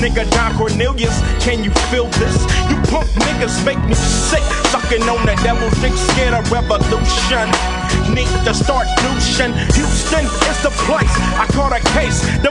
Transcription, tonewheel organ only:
0.17 0.30 B3 medium
0.17 0.30 D#4 medium
0.17 0.30 G#4 medium
0.17 0.30 B4 medium
0.68 0.79 B3 medium
0.68 0.80 D#4 medium
0.68 0.80 G#4 medium
0.68 0.80 B4 medium
1.17 1.63 A#3 medium
1.17 1.64 D#4 medium
1.17 1.64 F#4 medium
1.17 1.64 A#4 loud
1.68 2.13 A#3 medium
1.68 2.13 D#4 medium
1.68 2.13 F#4 medium
1.68 2.13 A#4 medium
2.17 2.48 A#3 medium
2.17 2.48 D#4 medium
2.17 2.48 F#4 medium
2.17 2.48 A#4 medium
2.83 2.97 A#3 medium
2.83 2.97 D#4 medium
2.83 2.97 F#4 medium
2.83 2.97 A#4 medium
3.34 3.46 A#3 medium
3.34 3.46 D#4 medium
3.34 3.46 F#4 medium
3.34 3.46 A#4 medium
3.83 4.30 A#3 medium
3.83 4.30 C#4 medium
3.83 4.30 F#4 medium
3.83 4.30 A#4 loud
4.34 4.80 A#3 medium
4.34 4.80 C#4 medium
4.34 4.80 F#4 medium
4.34 4.80 A#4 medium
4.83 5.14 A#3 medium
4.83 5.14 C#4 medium
4.83 5.15 F#4 medium
4.83 5.15 A#4 medium
5.50 5.63 A#3 medium
5.50 5.63 C#4 medium
5.50 5.63 F#4 medium
5.50 5.63 A#4 medium
6.01 6.13 A#3 medium
6.01 6.13 C#4 medium
6.01 6.13 F#4 medium
6.01 6.13 A#4 medium
6.50 6.97 B3 medium
6.50 6.97 D#4 medium
6.50 6.97 F#4 medium
6.50 6.97 B4 loud
7.01 7.46 B3 medium
7.01 7.46 D#4 medium
7.01 7.46 F#4 medium
7.01 7.47 B4 medium
7.50 7.81 B3 medium
7.50 7.81 D#4 medium
7.50 7.81 F#4 medium
7.50 7.81 B4 medium
8.17 8.30 B3 medium
8.17 8.30 D#4 medium
8.17 8.30 F#4 medium
8.17 8.30 B4 medium
8.68 8.79 B3 medium
8.68 8.80 D#4 medium
8.68 8.80 F#4 medium
8.68 8.80 B4 medium
9.17 9.64 B3 loud
9.17 9.64 D#4 medium
9.17 9.64 G#4 medium
9.17 9.64 B4 loud
9.68 10.13 B3 medium
9.68 10.13 D#4 medium
9.68 10.13 G#4 medium
9.68 10.13 B4 medium
10.17 10.48 B3 medium
10.17 10.48 D#4 medium
10.17 10.48 G#4 medium
10.17 10.48 B4 medium
10.83 10.97 B3 medium
10.83 10.97 D#4 medium
10.83 10.97 G#4 medium
10.83 10.97 B4 medium
11.34 11.46 B3 medium
11.34 11.46 D#4 medium
11.34 11.46 G#4 medium
11.34 11.46 B4 medium
11.83 12.30 B3 medium
11.83 12.30 D#4 medium
11.83 12.30 F#4 medium
11.83 12.31 B4 loud
12.34 12.45 B3 medium
12.34 12.45 D#4 medium
12.34 12.45 F#4 medium
12.34 12.45 B4 medium

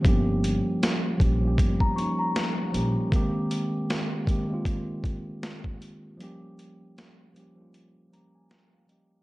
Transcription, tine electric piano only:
0.03 0.79 F3 loud
0.03 0.80 G3 medium
0.03 0.80 A#3 medium
0.07 0.81 C#4 medium
0.07 0.82 G4 loud
1.18 1.34 F3 medium
1.18 1.34 G3 medium
1.18 1.35 A#3 medium
1.22 1.36 C#4 medium
1.22 1.36 G4 medium
1.41 1.80 F3 medium
1.41 1.80 G3 medium
1.41 1.81 A#3 medium
1.46 1.82 C#4 medium
1.46 1.82 G4 medium
1.95 2.48 F3 medium
1.95 2.49 G3 medium
1.95 2.50 A#3 medium
1.99 2.51 C#4 medium
1.99 2.51 D#4 medium
2.71 3.00 F3 medium
2.71 3.01 G3 medium
2.71 3.01 A#3 medium
2.76 3.02 C#4 medium
2.76 3.03 G4 medium
3.10 3.87 D#3 loud
3.10 3.87 G#3 medium
3.10 3.88 A#3 loud
3.14 3.89 C4 loud
3.14 3.90 G4 loud
4.26 4.41 D#3 medium
4.26 4.42 G#3 medium
4.26 4.43 A#3 medium
4.26 4.43 C4 medium
4.31 4.44 G4 medium
4.48 5.47 D#3 medium
4.48 5.48 G#3 medium
4.48 5.48 A#3 medium
4.52 5.49 C4 medium
4.52 5.50 F4 loud
6.17 6.94 F3 loud
6.17 6.95 G3 medium
6.17 6.96 A#3 medium
6.22 6.96 C#4 loud
6.22 6.97 G4 loud
7.34 7.49 F3 medium
7.34 7.50 G3 medium
7.34 7.50 A#3 medium
7.38 7.51 C#4 medium
7.38 7.52 G4 medium
7.56 7.94 F3 medium
7.56 7.95 G3 medium
7.56 7.96 A#3 medium
7.60 7.97 C#4 medium
7.60 7.97 F4 medium
8.10 8.64 F3 medium
8.10 8.64 G3 medium
8.10 8.65 A#3 medium
8.10 8.34 A#5 medium
8.15 8.66 C#4 medium
8.15 8.67 G4 medium
8.35 8.49 G#5 medium
8.74 8.88 F5 medium
8.86 9.15 F3 medium
8.86 9.16 G3 medium
8.86 9.17 A#3 medium
8.86 9.22 D#5 medium
8.90 9.17 C#4 medium
8.90 9.18 G4 medium

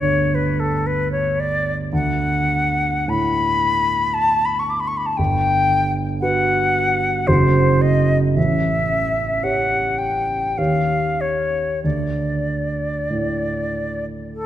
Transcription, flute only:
0.00 0.36 C#5 medium
0.34 0.61 B4 medium
0.59 0.88 A4 medium
0.86 1.11 B4 medium
1.11 1.41 C#5 medium
1.39 1.74 D5 medium
1.93 3.10 F#5 medium
3.09 4.15 B5 medium
4.13 4.46 A5 medium
4.45 4.60 B5 medium
4.59 4.71 C#6 medium
4.69 4.81 D6 medium
4.80 4.88 B5 medium
4.87 4.98 C#6 medium
4.96 5.07 B5 medium
5.05 5.18 A5 medium
5.17 5.92 G5 medium
6.20 7.28 F#5 medium
7.27 7.83 C5 medium
7.81 8.17 D#5 medium
8.34 9.44 E5 medium
9.43 9.99 F#5 medium
9.98 10.59 G5 medium
10.57 11.22 F5 medium
11.20 11.83 C#5 medium
11.83 14.05 D5 medium
14.34 14.46 A4 medium

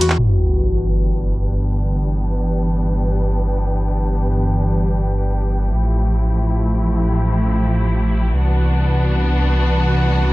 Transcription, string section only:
0.18 5.69 E3 medium
0.18 5.69 B3 medium
0.18 5.69 D4 medium
0.18 8.30 G4 medium
5.74 8.31 F3 medium
5.74 8.31 A3 medium
5.74 8.31 E4 medium
8.33 10.32 E3 medium
8.33 10.32 B3 medium
8.33 10.32 D4 medium
8.33 10.32 F#4 medium

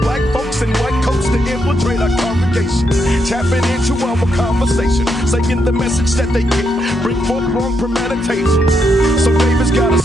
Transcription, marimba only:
0.00 0.14 D4 medium
0.17 0.32 A4 medium
0.35 0.64 D4 medium
0.71 0.86 A4 medium
0.89 1.04 C4 medium
1.08 1.22 G4 medium
1.25 1.54 A#3 medium
1.61 1.76 F4 medium
1.80 1.94 A#3 medium
1.98 2.12 F4 medium
2.16 2.44 A#3 medium
2.52 2.66 F4 medium
2.69 2.84 A#3 medium
2.88 3.02 G4 medium
3.06 3.35 A#3 medium
3.42 3.56 F4 medium
3.59 3.74 A#3 medium
3.77 3.92 F4 medium
3.96 4.24 A#3 medium
4.32 4.46 F4 medium
4.50 4.64 A#3 medium
4.67 4.82 G4 medium
4.85 5.14 A#3 medium
5.21 5.36 F4 medium
5.39 5.54 A#3 medium
5.58 5.72 F4 medium
5.76 6.04 A#3 medium
6.12 6.26 F4 medium
6.30 6.44 A#3 medium
6.48 6.62 G4 medium
6.66 6.94 A#3 medium
7.02 7.16 F4 medium
7.20 7.34 A#3 medium
7.39 7.52 F4 medium
7.56 7.84 A#3 medium
7.92 8.06 F4 medium
8.10 8.24 A#3 medium
8.28 8.42 G4 medium
8.46 8.74 D4 medium
8.82 8.96 G4 medium
9.00 9.14 A#3 medium
9.18 9.32 G4 medium
9.36 9.64 A#3 medium
9.72 9.86 G4 medium
9.90 10.00 A#3 medium

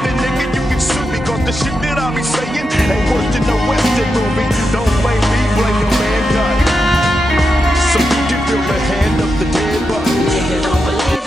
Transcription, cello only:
0.00 0.71 C4 medium
0.72 1.71 C4 medium
1.75 2.48 A#3 medium
2.46 3.16 D#4 medium
3.15 3.50 C#4 medium
3.49 3.83 D#4 medium
3.84 4.15 C4 medium
4.19 4.55 C4 medium
4.53 4.87 A#3 medium
4.88 5.93 G#3 medium
5.91 6.63 C4 loud
6.61 7.31 F4 loud
7.30 7.63 D#4 loud
7.64 8.02 F4 loud
8.00 8.33 C#4 loud
8.34 8.70 C#4 medium
8.68 9.02 C4 medium
9.03 10.01 A#3 medium
11.09 11.16 G4 loud

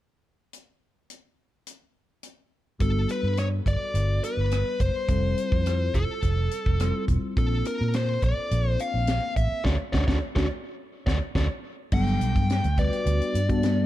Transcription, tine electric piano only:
2.79 5.04 G3 soft
2.79 5.04 B3 soft
2.79 5.05 D4 soft
2.79 5.05 F#4 soft
2.79 5.06 A4 soft
5.08 6.76 G3 soft
5.08 6.76 C4 soft
5.08 6.77 E4 soft
5.08 6.77 F4 soft
5.08 6.77 A4 medium
6.80 7.37 G3 soft
6.80 7.36 C4 soft
6.80 7.38 E4 soft
6.80 7.37 F4 soft
6.80 7.38 C5 soft
7.37 9.61 A#3 medium
7.37 9.61 C4 soft
7.37 9.61 D4 soft
7.37 9.62 F4 soft
7.37 9.62 A4 medium
9.65 9.74 C#4 medium
9.65 9.74 D4 medium
9.65 9.74 F#4 medium
9.94 10.03 C#4 medium
9.94 10.03 D4 medium
9.94 10.03 F#4 medium
10.08 10.17 C#4 medium
10.08 10.17 D4 medium
10.08 10.17 F#4 medium
10.36 10.45 C#4 medium
10.36 10.45 D4 medium
10.36 10.45 F#4 medium
11.07 11.16 C#4 medium
11.07 11.16 D4 medium
11.07 11.16 F#4 medium
11.35 11.45 C#4 medium
11.35 11.45 D4 medium
11.35 11.45 F#4 medium
11.92 12.65 F#3 medium
11.92 12.65 G3 medium
11.92 12.65 B3 medium
11.92 12.65 D4 medium
11.92 12.65 A4 medium
12.78 13.38 G3 medium
12.78 13.38 B3 medium
12.78 13.38 D4 medium
12.78 13.39 F#4 medium
12.78 13.39 B4 medium
13.49 13.85 G3 medium
13.49 13.85 B3 medium
13.49 13.85 D4 medium
13.49 13.85 F#4 medium
13.49 13.85 A4 medium

